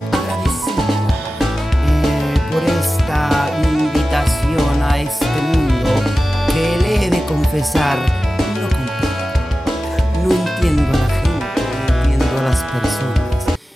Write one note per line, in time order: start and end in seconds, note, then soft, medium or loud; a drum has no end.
0.00 0.12 A2 medium
0.00 0.42 A2 medium
0.00 0.27 E3 medium
0.00 0.28 A3 medium
0.00 0.28 C#4 medium
0.13 0.44 F#2 loud
0.13 0.28 E3 loud
0.13 0.29 A3 medium
0.13 0.29 C#4 medium
0.13 0.28 E4 loud
0.13 0.30 C#6 loud
0.13 snare loud
0.13 ride medium
0.29 0.45 C#4 medium
0.29 0.44 E4 medium
0.29 0.45 B5 medium
0.29 ride medium
0.45 1.05 E2 loud
0.45 0.60 E2 loud
0.45 0.61 C#6 medium
0.45 kick loud
0.45 snare medium
0.61 0.77 B5 loud
0.61 muted upright bass stroke soft
0.67 snare medium
0.77 1.08 G#2 loud
0.77 1.07 E3 loud
0.77 1.08 C#4 medium
0.77 1.08 E4 loud
0.77 0.93 A5 loud
0.77 snare medium
0.89 snare loud
0.95 1.09 A5 medium
1.08 1.40 E2 medium
1.08 1.70 A2 medium
1.08 1.18 C#5 medium
1.08 1.18 E5 medium
1.08 1.19 A5 loud
1.08 kick loud
1.08 crash loud
1.24 1.34 C#5 loud
1.24 1.34 E5 loud
1.24 1.35 A5 loud
1.24 ride medium
1.39 1.71 A1 loud
1.39 1.56 E3 medium
1.39 1.56 A3 loud
1.39 1.57 C#4 medium
1.39 1.56 E4 medium
1.39 1.56 G4 loud
1.39 1.49 C#5 medium
1.39 snare loud
1.39 ride medium
1.56 1.73 C#4 medium
1.56 2.18 E4 medium
1.56 1.72 E4 medium
1.56 1.66 C#5 medium
1.56 1.66 E5 medium
1.56 1.66 A5 medium
1.56 snare soft
1.56 ride medium
1.70 2.02 C#2 medium
1.70 2.33 E2 medium
1.70 1.81 C#5 medium
1.70 1.81 E5 medium
1.70 1.82 A5 medium
1.70 kick loud
1.70 ride medium
1.87 1.97 C#5 medium
1.87 1.97 E5 medium
1.87 1.98 F#5 medium
1.87 kick medium
1.87 ride medium
2.02 2.34 D2 medium
2.02 2.19 E3 medium
2.02 2.19 A3 medium
2.02 2.20 C#4 medium
2.02 2.18 E4 loud
2.02 2.13 C#5 loud
2.02 2.13 E5 loud
2.02 2.14 A5 loud
2.02 snare loud
2.02 ride medium
2.19 2.37 C4 medium
2.19 2.36 C#4 medium
2.19 2.35 E4 medium
2.19 2.29 C#5 medium
2.19 2.29 E5 medium
2.19 ride medium
2.34 2.66 E2 medium
2.34 2.96 A2 medium
2.34 2.51 A3 medium
2.34 2.44 C#5 loud
2.34 2.45 E5 medium
2.34 2.45 A5 loud
2.34 kick loud
2.34 ride medium
2.51 2.67 C4 medium
2.51 2.61 C#5 loud
2.51 2.61 E5 medium
2.51 2.62 A5 loud
2.51 ride medium
2.67 2.98 F#2 medium
2.67 2.98 E3 medium
2.67 2.98 A3 medium
2.67 2.83 C#4 loud
2.67 2.98 C#4 medium
2.67 2.98 E4 medium
2.67 2.77 C#5 medium
2.67 2.77 E5 medium
2.67 2.78 A5 medium
2.67 snare loud
2.67 ride medium
2.84 2.93 C#5 medium
2.84 2.94 E5 medium
2.84 2.94 F#5 medium
2.84 ride medium
2.99 3.60 E2 loud
2.99 3.30 G#2 medium
2.99 3.10 E4 loud
2.99 3.09 C#5 medium
2.99 3.09 E5 medium
2.99 3.10 A5 medium
2.99 kick loud
2.99 ride medium
3.08 3.21 F#4 loud
3.15 3.24 C#5 medium
3.15 3.25 E5 medium
3.15 3.25 B5 medium
3.15 kick medium
3.15 ride medium
3.20 3.30 E4 medium
3.30 3.62 F#2 medium
3.30 3.46 E3 medium
3.30 3.46 A3 medium
3.30 3.47 C#4 loud
3.30 3.44 E4 medium
3.30 3.46 E4 medium
3.30 3.40 C#5 loud
3.30 3.40 E5 medium
3.30 3.41 A5 loud
3.30 snare loud
3.30 ride medium
3.43 3.54 F#4 medium
3.43 3.56 C#5 medium
3.47 3.63 C#4 soft
3.47 3.62 E4 medium
3.47 3.56 E5 medium
3.47 3.57 A5 medium
3.47 ride medium
3.53 3.63 E4 medium
3.62 3.94 E2 medium
3.62 4.24 A2 medium
3.62 3.77 E4 medium
3.62 3.72 C#5 loud
3.62 3.73 E5 medium
3.62 3.73 A5 loud
3.62 kick loud
3.62 ride medium
3.75 3.87 F#4 medium
3.75 3.87 C#5 loud
3.75 3.88 E5 medium
3.75 3.88 A5 loud
3.79 ride medium
3.85 3.95 E4 medium
3.94 4.26 C#2 medium
3.94 4.25 E3 medium
3.94 4.25 A3 medium
3.94 4.25 C#4 loud
3.94 4.88 E4 loud
3.94 4.26 E4 loud
3.94 4.04 C#5 medium
3.94 4.05 B5 medium
3.94 snare loud
3.94 ride medium
4.10 4.20 C#5 medium
4.10 4.20 E5 medium
4.10 4.21 A5 medium
4.10 snare soft
4.10 ride medium
4.26 4.57 A1 loud
4.26 4.87 E2 loud
4.26 4.36 C#5 medium
4.26 4.36 E5 medium
4.26 4.37 A5 medium
4.26 kick loud
4.26 ride medium
4.43 4.52 C#5 medium
4.43 4.53 E5 medium
4.43 4.53 B5 loud
4.43 kick medium
4.43 ride medium
4.58 4.89 B1 medium
4.58 4.88 E3 medium
4.58 4.89 A3 medium
4.58 4.89 C#4 medium
4.58 4.89 E4 loud
4.58 4.68 C#5 loud
4.58 4.68 E5 loud
4.58 4.69 A5 loud
4.58 snare loud
4.58 ride medium
4.74 4.83 C#5 medium
4.74 4.84 F#5 loud
4.74 ride medium
4.89 5.05 C#2 medium
4.89 5.50 A2 medium
4.89 4.99 C#5 loud
4.89 5.00 E5 loud
4.89 5.00 A5 loud
4.89 kick loud
4.89 ride medium
5.05 5.15 C#5 loud
5.05 5.15 E5 loud
5.05 5.16 A5 loud
5.05 muted upright bass stroke soft
5.05 ride medium
5.21 5.36 A#1 medium
5.21 5.36 E3 medium
5.21 5.37 A3 medium
5.21 5.37 C#4 medium
5.21 5.37 E4 loud
5.21 5.70 F#4 loud
5.21 5.31 C#5 medium
5.21 5.32 A5 medium
5.21 snare loud
5.21 ride medium
5.37 5.54 C#4 medium
5.37 5.53 E4 medium
5.37 5.47 C#5 medium
5.37 5.47 E5 medium
5.37 5.48 G#5 medium
5.37 muted upright bass stroke soft
5.37 ride medium
5.53 5.84 A1 loud
5.53 5.84 B2 medium
5.53 5.63 C#5 medium
5.53 5.63 E5 medium
5.53 5.63 A5 medium
5.53 kick loud
5.53 ride medium
5.68 5.83 E4 loud
5.68 5.78 C#5 medium
5.68 5.79 E5 medium
5.68 5.79 B5 medium
5.68 kick medium
5.68 ride medium
5.84 6.16 G#1 loud
5.84 6.16 C#3 medium
5.84 6.00 E4 loud
5.84 5.95 C#5 loud
5.84 5.95 E5 loud
5.84 5.95 A5 loud
5.84 snare medium
5.96 snare medium
6.00 6.17 C#4 loud
6.00 6.11 E5 medium
6.00 6.11 A5 medium
6.06 snare loud
6.15 6.48 F#1 medium
6.15 6.48 D3 medium
6.15 7.09 D4 loud
6.15 6.25 D5 loud
6.15 6.26 F#5 medium
6.15 6.27 A5 loud
6.15 kick loud
6.15 ride medium
6.33 6.42 D5 loud
6.33 6.43 F#5 medium
6.33 6.43 A5 loud
6.33 ride medium
6.47 6.80 A1 medium
6.47 6.64 D3 medium
6.47 6.65 A3 medium
6.47 6.65 D4 medium
6.47 6.57 D5 medium
6.47 6.58 F#5 medium
6.47 6.58 A5 medium
6.47 snare loud
6.47 ride medium
6.52 6.64 F#4 loud
6.63 6.80 F#4 medium
6.63 6.73 D5 medium
6.63 6.73 F#5 medium
6.63 6.74 A5 loud
6.63 ride medium
6.68 6.81 D4 medium
6.79 7.11 B1 medium
6.79 7.42 A2 medium
6.79 6.89 D5 medium
6.79 6.90 F#5 medium
6.79 6.90 G#5 loud
6.79 kick loud
6.79 ride medium
6.96 7.06 D5 medium
6.96 7.06 F#5 medium
6.96 7.07 A5 loud
6.96 kick medium
6.96 ride medium
7.12 7.43 C#2 medium
7.12 7.28 D3 medium
7.12 7.28 A3 medium
7.12 7.28 D4 medium
7.12 7.27 F#4 medium
7.12 7.22 D5 loud
7.12 7.22 F#5 loud
7.12 7.22 A5 loud
7.12 snare loud
7.12 ride medium
7.28 7.44 D4 soft
7.28 7.43 F#4 medium
7.28 7.37 D5 medium
7.28 7.38 F#5 medium
7.28 7.38 G#5 loud
7.28 ride medium
7.43 7.75 D2 medium
7.43 7.74 D3 medium
7.43 7.53 D5 loud
7.43 7.53 F#5 loud
7.43 7.54 A5 loud
7.43 kick loud
7.43 ride medium
7.59 7.69 D5 loud
7.59 7.70 F#5 loud
7.59 7.70 A5 loud
7.59 ride medium
7.75 8.07 E2 loud
7.75 7.91 D3 medium
7.75 7.91 A3 medium
7.75 7.91 D4 loud
7.75 8.24 F#4 loud
7.75 7.90 F#4 medium
7.75 7.85 D5 medium
7.75 7.86 A5 medium
7.75 snare loud
7.75 ride medium
7.90 8.08 D4 medium
7.90 8.07 F#4 medium
7.90 8.00 D5 medium
7.90 8.01 F#5 medium
7.90 8.01 A5 medium
7.90 ride medium
8.07 8.38 F#2 loud
8.07 8.68 A2 loud
8.07 8.17 D5 medium
8.07 8.17 F#5 medium
8.07 8.18 A5 medium
8.07 kick loud
8.07 ride medium
8.23 8.39 E4 loud
8.23 8.33 D5 medium
8.23 8.33 F#5 medium
8.23 8.33 A5 medium
8.23 kick medium
8.23 ride medium
8.38 8.70 G#2 loud
8.38 8.54 D3 medium
8.38 8.54 A3 medium
8.38 8.55 D4 loud
8.38 8.54 E4 loud
8.38 8.53 F#4 loud
8.38 8.48 D5 loud
8.38 8.49 F#5 medium
8.38 8.49 B5 loud
8.38 snare loud
8.38 ride loud
8.54 8.70 C#4 medium
8.54 8.71 D4 soft
8.54 8.70 F#4 medium
8.54 8.64 D5 medium
8.54 8.65 F#5 medium
8.54 8.65 A5 medium
8.54 ride medium
8.70 9.31 A2 medium
8.70 9.02 A2 medium
8.70 9.63 C#4 loud
8.70 8.80 C#5 loud
8.70 8.81 E5 medium
8.70 8.81 A5 loud
8.70 kick loud
8.70 ride medium
8.86 8.96 C#5 medium
8.86 8.96 E5 medium
8.86 8.97 A5 loud
8.86 ride medium
9.02 9.34 F#2 medium
9.02 9.17 E3 medium
9.02 9.18 A3 medium
9.02 9.18 C#4 loud
9.02 9.17 E4 medium
9.02 9.12 C#5 medium
9.02 9.13 E5 medium
9.02 9.13 A5 medium
9.02 snare loud
9.02 ride medium
9.18 9.35 C#4 soft
9.18 9.34 E4 medium
9.18 9.28 C#5 medium
9.18 9.28 E5 medium
9.18 9.29 F#5 loud
9.18 ride medium
9.33 9.66 E2 medium
9.33 9.96 E2 medium
9.33 9.43 C#5 medium
9.33 9.44 E5 medium
9.33 9.44 A5 loud
9.33 kick loud
9.33 ride medium
9.50 9.60 C#5 medium
9.50 9.60 E5 medium
9.50 9.61 G#5 loud
9.50 kick medium
9.50 ride medium
9.65 9.97 D2 loud
9.65 9.82 E3 medium
9.65 9.82 A3 medium
9.65 9.83 C#4 loud
9.65 9.82 E4 loud
9.65 9.75 C#5 loud
9.65 9.76 E5 loud
9.65 9.76 B5 loud
9.65 snare loud
9.65 ride medium
9.82 9.99 C#4 soft
9.82 9.98 E4 medium
9.82 9.91 C#5 medium
9.82 9.92 E5 medium
9.82 9.92 A5 loud
9.82 ride medium
9.97 10.29 C#2 medium
9.97 10.59 A2 medium
9.97 10.07 C#5 loud
9.97 10.08 E5 loud
9.97 10.08 A5 loud
9.97 kick loud
9.97 ride medium
10.13 10.23 C#5 loud
10.13 10.23 E5 loud
10.13 10.24 A5 loud
10.13 ride medium
10.29 10.61 A1 medium
10.29 10.45 E3 medium
10.29 10.45 A3 medium
10.29 10.46 C#4 loud
10.29 10.45 E4 loud
10.29 10.39 C#5 medium
10.29 10.39 E5 medium
10.29 10.40 B5 loud
10.29 snare loud
10.29 ride medium
10.44 10.62 C#4 soft
10.44 10.61 E4 medium
10.44 10.61 C5 loud
10.44 10.55 C#5 medium
10.44 10.56 G#5 medium
10.44 ride medium
10.60 10.93 E1 loud
10.60 10.92 G#2 medium
10.60 10.76 A4 loud
10.60 10.70 C#5 medium
10.60 10.71 E5 medium
10.60 10.71 A5 medium
10.60 kick loud
10.60 ride medium
10.76 10.92 E4 loud
10.76 10.87 C#5 medium
10.76 10.87 E5 medium
10.76 10.87 F#5 medium
10.76 kick medium
10.76 ride medium
10.91 11.24 F#1 medium
10.91 11.24 F#2 medium
10.91 11.08 G4 loud
10.91 11.02 C#5 loud
10.91 11.02 E5 loud
10.91 11.03 F#5 loud
10.91 snare loud
10.91 ride medium
11.07 11.24 E4 loud
11.07 11.18 C#5 medium
11.07 11.18 E5 medium
11.07 11.19 A5 medium
11.07 ride medium
11.23 11.40 G#1 medium
11.23 11.86 E2 medium
11.23 11.40 D4 loud
11.23 11.34 B4 medium
11.23 11.34 E5 medium
11.23 11.35 G#5 loud
11.23 kick loud
11.23 ride medium
11.39 11.57 G3 loud
11.39 11.50 B4 loud
11.39 11.50 E5 medium
11.39 11.51 B5 loud
11.39 muted upright bass stroke soft
11.39 ride medium
11.55 11.88 A1 medium
11.55 11.72 E3 medium
11.55 11.73 G#3 medium
11.55 11.73 B3 medium
11.55 11.74 C4 loud
11.55 11.72 E4 medium
11.55 11.66 B4 medium
11.55 11.66 G#5 medium
11.55 snare loud
11.55 ride medium
11.71 11.90 G3 loud
11.71 11.89 E4 medium
11.71 11.82 B4 medium
11.71 11.82 E5 medium
11.71 11.82 B5 medium
11.71 snare soft
11.71 ride medium
11.75 11.90 B3 medium
11.87 12.20 B1 loud
11.87 12.49 B2 medium
11.87 12.04 E3 loud
11.87 11.98 B4 medium
11.87 11.98 E5 medium
11.87 11.98 G#5 medium
11.87 kick loud
11.87 ride medium
12.03 12.14 B4 medium
12.03 12.14 E5 medium
12.03 12.14 G#5 medium
12.03 kick medium
12.03 ride medium
12.19 12.36 D2 loud
12.19 12.39 D3 loud
12.19 12.35 E3 medium
12.19 12.36 G#3 medium
12.19 12.36 B3 medium
12.19 12.34 E4 loud
12.19 12.30 B4 loud
12.19 12.30 E5 medium
12.19 12.31 G#5 loud
12.19 snare loud
12.19 ride medium
12.35 13.29 E3 loud
12.35 12.52 B3 medium
12.35 12.51 E4 medium
12.35 12.46 B4 medium
12.35 12.46 E5 medium
12.35 12.47 G#5 medium
12.35 muted upright bass stroke soft
12.35 ride medium
12.52 13.13 E2 medium
12.52 12.67 E2 medium
12.52 12.62 B4 medium
12.52 12.62 E5 medium
12.52 12.63 G#5 loud
12.52 kick loud
12.52 ride medium
12.68 12.78 B4 loud
12.68 12.78 E5 medium
12.68 12.79 G#5 loud
12.68 muted upright bass stroke soft
12.68 ride medium
12.84 13.15 G#2 medium
12.84 12.99 E3 medium
12.84 13.00 G#3 medium
12.84 13.00 B3 medium
12.84 12.98 E4 loud
12.84 12.94 B4 medium
12.84 12.94 E5 medium
12.84 12.95 F#5 loud
12.84 snare loud
12.84 ride medium
12.99 13.16 B3 medium
12.99 13.15 E4 medium
12.99 13.09 B4 medium
12.99 13.09 E5 medium
12.99 13.10 G#5 loud
12.99 ride medium
13.15 13.47 F#2 loud
13.15 13.56 B2 medium
13.15 13.25 B4 medium
13.15 13.25 E5 medium
13.15 13.26 G#5 loud
13.15 kick loud
13.15 ride medium
13.30 13.40 B4 loud
13.30 13.41 E5 medium
13.30 13.41 G#5 loud
13.30 kick medium
13.30 ride medium
13.46 13.56 E2 loud
13.46 13.56 E3 medium
13.46 13.56 G#3 medium
13.46 13.56 B3 loud
13.46 13.56 E4 loud
13.46 13.56 B4 loud
13.46 13.56 E5 loud
13.46 13.56 G#5 loud
13.46 snare loud
13.46 ride medium